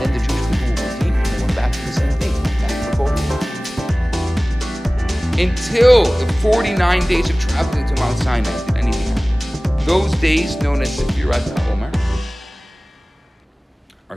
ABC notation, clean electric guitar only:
X:1
M:4/4
L:1/16
Q:"Swing 16ths" 1/4=125
K:Em
V:1 name="Clean electric guitar"
[E,A,CG] [A,CG]2 [A,CG] [E,A,CG]2 [E,A,CG] [A,CG]2 [A,CG] [E,A,CG] [A,CG] [E,A,CG]2 [E,A,CG]2 | [A,CG] [CG]2 [CG] [A,CG]2 [A,CG] [CG]2 [CG] [A,CG] [CG] [A,CG]2 [A,CG]2 | [E,B,DG]3 [B,DG] [E,B,DG]2 [E,B,DG]3 [B,DG] [E,B,DG] [B,DG]2 [E,B,DG] [E,B,DG] [B,DG] | [E,B,DG]3 [B,DG] [E,B,DG]2 [E,B,DG]3 [B,DG] [E,B,DG]3 [E,B,DG] [E,B,DG] [B,DG] |
[E,A,CG]3 [A,CG] [E,A,CG]2 [E,A,CG] [A,CG]2 [A,CG] [E,A,CG]3 [E,A,CG] [E,A,CG] [A,CG] | [A,CG]3 [CG] [A,C]2 [A,CG] [CG]2 [CG] [A,CG] [CG]2 [A,CG] [A,CG] [CG] | [B,DG] z2 [B,DG]2 z8 z3 |]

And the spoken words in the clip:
then the Jewish people were redeemed and they went back to the same thing. That's how the golden calf happened. Until the 49 days of traveling to Mount Sinai did anything happen. Those days, known as Sefirat HaOmer, are